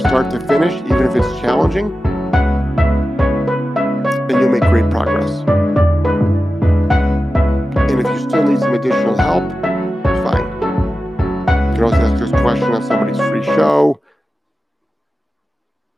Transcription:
0.04 F#1 E3 F#3 A3 C#4 E4 F#4 A4 F#5
0.49 F#3 C#4 E4 A4 E5
0.90 A1 F#3 C#4 E4 A4 C#5
1.19 F#1 B4
1.47 F#3 C#4 E4 A4
1.64 G#1
2.04 F#1 F#3 C#4 E4 A4
2.33 C#2 C#3 G#3 B3 C#4 E4 B4 F#5
2.78 C#2 G#3 C#4 E4 B4 E5
3.19 B1 G#3 C#4 E4 B4 C#5
3.48 B4
3.76 G#3 C#4 E4 B4 E5
4.05 C#5
4.33 G#3 C#4 E4 B4 C#5
4.62 E2 D3 G#3 D4 E4 B4 E5
5.06 G#3 D4 E4 B4 C#5
5.47 F#2 G#3 D4 E4 B4 D5
5.76 E2 D5
6.04 G#3 D4 E4 B4
6.21 F#2
6.62 E2 G#3 D4 E4 B4
6.90 C#2 C#3 G#3 B3 C#4 E4 B4 F#5
7.35 C#2 G#3 C#4 E4 B4 E5
7.76 B1 G#3 C#4 E4 B4 C#5
8.05 B4
8.33 G#3 C#4 E4 B4 E5
8.62 C#5
8.90 G#3 C#4 E4 B4 C#5
9.19 F#1 E3 F#3 A3 C#4 E4 F#4 A4 F#5
9.63 F#3 C#4 E4 A4 E5
10.04 A1 F#3 C#4 E4 A4 C#5
10.33 F#1 B4
10.62 F#3 C#4 E4 A4
10.78 G#1
11.19 F#1 F#3 C#4 E4 A4
11.47 C#2 C#3 G#3 B3 C#4 E4 B4 F#5
11.92 C#2 G#3 C#4 E4 B4 E5
12.33 B1 G#3 C#4 E4 B4 C#5
12.62 B4
12.90 G#3 C#4 E4 B4 E5
13.19 C#5
13.47 G#3 C#4 E4 B4 C#5

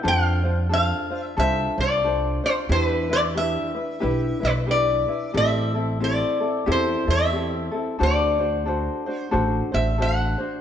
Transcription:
0.03 F2 D4 F4 A4 C5
0.08 F5
0.44 D4 F4 C5
0.69 D4 F4 A4 C5
0.73 F5
1.10 D4 F4 C5
1.20 E5
1.37 C2 D4 F4 A4 C5 E5
1.78 C2 D4 F4 C5 D5
2.04 D4 F4 A4 C5
2.44 D4 F4 C5
2.69 E2 D4 E4 G4 B4 C5
2.83 B4
3.09 D4 E4 B4 D5
3.35 D4 E4 G4 B4 E5
3.74 D4 E4 B4
4.00 B1 D4 E4 G4 B4
4.40 B1 D4 E4 B4
4.45 B4
4.66 D4 E4 G4 B4
4.71 D5
5.08 D4 E4 B4
5.34 A1 C4 E4 G4 A4 E5
5.74 C4 E4 A4
6.00 C4 E4 G4 A4 D5
6.40 C4 E4 A4
6.66 E2 C4 E4 G4 A4
6.72 C5
7.07 E2 C4 E4 A4 E5
7.32 C4 E4 G4 A4
7.71 C4 E4 A4
7.99 D2 D4 F#4 A4 C5
8.03 D5
8.39 D4 F#4 C5
8.66 D4 F#4 A4 C5
9.06 D4 F#4 C5
9.20 C5
9.31 A1 D4 F#4 A4 C5
9.72 A1 D4 F#4 C5 E5
9.98 D4 F#4 A4 C5
10.02 F#5
10.38 D4 F#4 C5

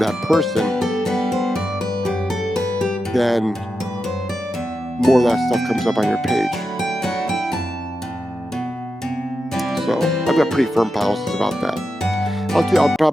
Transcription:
0.07 G2 D5
0.33 C5
0.56 D3 G3 B3 G4 B4
0.81 B3 G4 A4
1.05 D3 G3 B3 G4 B4
1.32 C5
1.55 G2 D5
1.81 B4
2.05 F#2 G4
2.30 A4
2.56 G2 B4
2.81 G4
3.05 A2
3.55 G2
3.80 B4
4.04 F#2 C5
4.29 D5
4.54 E2 E5
5.03 B2 A5
5.30 F#5
5.53 C3 G5
5.78 E5
6.03 D3 F#5
6.28 G5
6.53 F#3 A3 D4 E4 B5
6.79 G5
7.02 F#3 A3 D4 E4 F#5
7.28 D4 E4 G5
7.52 F2 A5
8.02 A2
8.52 B2
9.02 C3
9.51 E3 G3 C4 E4 D5
9.77 C4 E4 B4
10.01 E3 G3 C4 E4 C5
10.26 C4 E4 A#4
10.51 D3 A4
10.77 A4
11.01 B2 B4
11.27 C#5
11.51 A2 D5
11.77 E5
12.01 G2 F#5
12.26 A4
12.49 D3 G3 B3 G4 D5
12.76 F#5

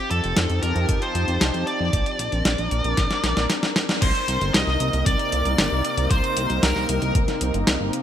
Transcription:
Already playing: F3 C4 D#4 G4 A5
0.11 F2 A4, closed hi-hat
0.24 F1, closed hi-hat
0.36 F2, snare, closed hi-hat
0.50 F2, closed hi-hat
0.63 F2 A#4, closed hi-hat
0.76 F2, closed hi-hat
0.89 F2, kick, closed hi-hat
1.02 C5, closed hi-hat
1.15 F2, closed hi-hat
1.28 F2, closed hi-hat
1.41 C2, snare, closed hi-hat
1.54 F2, closed hi-hat
1.67 D5, closed hi-hat
1.80 F2
1.93 A#1 D4 A#4, kick, closed hi-hat
2.06 closed hi-hat
2.19 A#1, closed hi-hat
2.32 A#1, closed hi-hat
2.45 A#1, snare, closed hi-hat
2.58 A#1, closed hi-hat
2.71 A#1, closed hi-hat
2.84 A#1, closed hi-hat
2.97 A#1, kick, snare, closed hi-hat
3.11 snare, closed hi-hat
3.23 A#1, snare, closed hi-hat
3.37 A#1, snare, closed hi-hat
3.50 snare, closed hi-hat
3.63 snare, closed hi-hat
3.76 snare, closed hi-hat
3.89 snare, closed hi-hat
4.02 C2 C3 A#3 C4 D#4 A#4 C5 C6, kick, closed hi-hat, crash
4.15 closed hi-hat
4.28 C2, closed hi-hat
4.41 G1, closed hi-hat
4.54 C2 D#5 D#6, snare, closed hi-hat
4.67 C2, snare
4.80 C2, closed hi-hat
4.93 C2, closed hi-hat
5.06 C2 D5 D6, kick, closed hi-hat
5.19 closed hi-hat
5.32 C2, closed hi-hat
5.45 C2, closed hi-hat
5.58 G1, snare, closed hi-hat
5.72 C2
5.85 closed hi-hat
5.97 C2, closed hi-hat
6.11 C2 C5 C6, kick, closed hi-hat
6.24 closed hi-hat
6.37 C2, closed hi-hat
6.50 C2, closed hi-hat
6.63 C2 A#4 A#5, snare, closed hi-hat
6.76 C2, snare
6.89 C2, closed hi-hat
7.02 C2, closed hi-hat
7.15 C2, kick, closed hi-hat
7.28 snare, closed hi-hat
7.41 C2, closed hi-hat
7.54 G1, closed hi-hat
7.67 C2, snare, closed hi-hat
7.80 G1
7.93 closed hi-hat

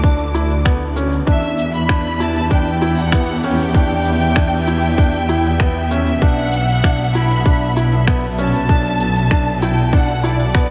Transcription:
Already playing: D2 D3 A3 F#4 A4 D6
0.03 D4, kick, shaker
0.19 shaker
0.34 E4, shaker
0.50 shaker
0.65 B3, finger snap, kick, shaker
0.81 shaker
0.96 C#4, shaker
1.12 shaker
1.27 E2 E3 D4 E5, kick, shaker
1.43 shaker
1.58 shaker
1.74 B5, shaker
1.89 B3 D4, finger snap, kick, shaker
2.05 shaker
2.09 G4 E5
2.20 E4 A5, shaker
2.35 shaker
2.51 D4 G5, kick, shaker
2.66 shaker
2.81 E4, shaker
2.97 F#5, shaker
3.12 B3, finger snap, kick, shaker
3.28 shaker
3.43 C#4 G5, shaker
3.59 shaker
3.74 D4, kick, shaker
3.89 shaker
4.05 shaker
4.20 shaker
4.36 D4, finger snap, kick, shaker
4.52 shaker
4.67 E4, shaker
4.83 shaker
4.98 D4, kick, shaker
5.13 shaker
5.29 E4, shaker
5.45 shaker
5.60 B3, finger snap, kick, shaker
5.75 shaker
5.91 C#4 E5, shaker
6.07 shaker
6.22 B1 B2 D4 F#5, kick, shaker
6.38 shaker
6.53 shaker
6.68 shaker
6.84 D4, finger snap, kick, shaker
6.99 shaker
7.09 A4
7.15 E4 B5, shaker
7.30 shaker
7.45 D4, kick, shaker
7.61 shaker
7.77 E4, shaker
7.92 shaker
8.07 B3, finger snap, kick, shaker
8.23 shaker
8.38 C#4 A5, shaker
8.54 shaker
8.69 D4, kick, shaker
8.85 shaker
9.00 shaker
9.16 shaker
9.31 D4, finger snap, kick, shaker
9.47 shaker
9.62 E4 G5, shaker
9.78 shaker
9.93 D4 F#5, kick, shaker
10.08 shaker
10.24 E4 D5, shaker
10.39 shaker
10.55 B3, finger snap, kick, shaker

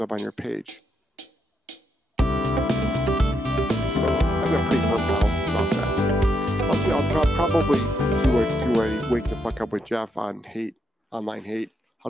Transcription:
0.18 closed hi-hat
0.68 closed hi-hat
1.19 closed hi-hat
1.69 closed hi-hat
2.19 C2 D3 G3 C4 E4 G4 D5 E5 C6, kick, closed hi-hat
2.44 C2, muted clean electric guitar stroke, closed hi-hat
2.57 C4 E4
2.69 C2 E4, snare, closed hi-hat
2.82 A3
2.95 C2, muted clean electric guitar stroke, closed hi-hat
3.07 G3 G4
3.19 C2 A3 A4, kick, closed hi-hat
3.33 muted clean electric guitar stroke
3.45 C2 G4, closed hi-hat
3.58 G3
3.70 A1 A3 E4, snare, closed hi-hat
3.82 muted clean electric guitar stroke
3.95 D#2 D3 G3 C4 E4, closed hi-hat
4.07 G3 E4
4.20 E2 E3 G3 B3 G4 B4 E5 B5, kick, closed hi-hat
4.45 E2 E4, muted clean electric guitar stroke, closed hi-hat
4.58 B3
4.71 E2 E4, snare, closed hi-hat
4.83 A3
4.96 E2 D4, muted clean electric guitar stroke, closed hi-hat
5.09 G3
5.21 E2 A3 E4, kick, closed hi-hat
5.34 muted clean electric guitar stroke
5.46 E2 D4, closed hi-hat
5.59 G3
5.71 B1 A3 D4, snare, closed hi-hat
5.84 muted clean electric guitar stroke
5.97 G1 D3 G3 B3 G4 D5, closed hi-hat
6.09 G3
6.22 G3 G4, kick, closed hi-hat
6.47 G1, muted clean electric guitar stroke, closed hi-hat
6.59 B3 E4
6.73 G1 E4, snare, closed hi-hat
6.85 A3
6.98 G1, muted clean electric guitar stroke, closed hi-hat
7.10 G3 G4
7.23 G1 A3 A4, kick, closed hi-hat
7.35 muted clean electric guitar stroke
7.48 G1 G4, closed hi-hat
7.61 G3
7.73 G1 A3, snare, closed hi-hat
7.86 muted clean electric guitar stroke
7.99 C#2 D3 G3 B3 G4, open hi-hat
8.12 G3 E4
8.24 D2 D3 F3 A3 D4 E4 E5 A5, kick, closed hi-hat
8.49 D2, muted clean electric guitar stroke, closed hi-hat
8.62 C4
8.74 D2 B4, snare, closed hi-hat
8.87 A3
9.00 D2 A4, muted clean electric guitar stroke, closed hi-hat
9.12 G3
9.25 D2 F3 F4, kick, closed hi-hat
9.38 muted clean electric guitar stroke
9.50 D2, kick, closed hi-hat
9.63 A3
9.76 B1 A3, high tom
9.89 muted clean electric guitar stroke
10.01 C#2 D3 F3 A3 E4, mid tom
10.14 G3, floor tom

